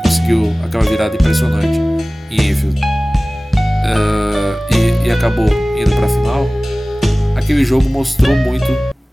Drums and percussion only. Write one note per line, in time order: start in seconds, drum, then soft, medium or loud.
0.04 snare loud
0.04 ride medium
0.43 ride medium
0.81 kick medium
0.81 snare soft
0.81 ride medium
1.20 kick loud
1.20 snare soft
1.20 ride medium
1.60 ride medium
1.99 ride medium
2.37 snare loud
2.37 ride medium
2.76 ride medium
3.14 kick medium
3.14 ride medium
3.53 kick loud
3.53 ride medium
3.93 ride medium
4.31 ride medium
4.71 snare loud
4.71 ride medium
5.09 ride medium
5.47 kick medium
5.47 ride medium
5.86 kick loud
5.86 snare soft
5.86 ride medium
6.25 ride medium
6.63 ride medium
7.01 snare medium
7.01 ride medium
7.41 ride medium
7.80 kick medium
7.80 ride medium
8.19 kick loud
8.19 ride medium
8.59 ride medium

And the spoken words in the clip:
conseguiu aquela virada impressionante em Enfield uh, e, e acabou indo para a final, aquele jogo mostrou muito